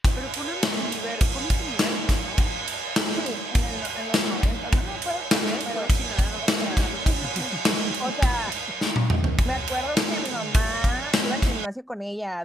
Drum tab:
CC |x-x-x-x-x-x-x-x-|x-x-x-x-x-x-x-x-|x-x-x-x-x-x-x-x-|x-x-x-x-x-x-----|
SD |----o-------o-o-|----oo------o---|----oo------o-o-|----o-------o---|
T1 |----------------|----------------|----------------|-------------o--|
T2 |----------------|----------------|----------------|--------------o-|
FT |----------------|----------------|----------------|---------------o|
BD |o-------o-o---o-|o-------o-----o-|o-------o-o---o-|o-------o-------|

CC |x-x-x-x-x-x-x-x-|
SD |----o-------o-o-|
T1 |----------------|
T2 |----------------|
FT |----------------|
BD |o-------o-o---o-|